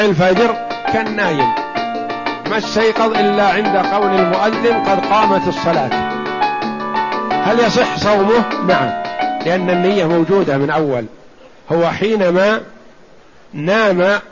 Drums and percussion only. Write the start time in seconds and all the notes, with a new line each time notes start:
0.36 pandeiro
0.55 pandeiro
0.70 pandeiro
0.87 pandeiro
1.06 pandeiro
1.24 pandeiro
1.40 pandeiro
1.57 pandeiro
1.77 pandeiro
1.95 pandeiro
2.10 pandeiro
2.26 pandeiro
2.46 pandeiro
2.64 pandeiro
2.80 pandeiro
2.96 pandeiro
3.15 pandeiro
3.33 pandeiro
3.48 pandeiro
3.65 pandeiro
3.84 pandeiro
4.02 pandeiro
4.17 pandeiro
4.33 pandeiro
4.53 pandeiro
4.71 pandeiro
4.86 pandeiro
5.03 pandeiro
5.23 pandeiro
5.41 pandeiro
5.57 pandeiro
5.73 pandeiro
5.92 pandeiro
6.10 pandeiro
6.26 pandeiro
6.42 pandeiro
6.62 pandeiro
6.80 pandeiro
6.96 pandeiro
7.12 pandeiro
7.31 pandeiro
7.49 pandeiro
7.65 pandeiro
7.81 pandeiro
8.01 pandeiro
8.19 pandeiro
8.34 pandeiro
8.51 pandeiro
8.70 pandeiro
8.88 pandeiro
9.05 pandeiro
9.21 pandeiro
9.40 pandeiro
9.58 pandeiro
9.74 pandeiro
9.91 pandeiro
10.10 pandeiro
10.28 pandeiro
10.44 pandeiro
10.61 pandeiro
10.80 pandeiro
10.97 pandeiro
11.14 pandeiro
11.30 pandeiro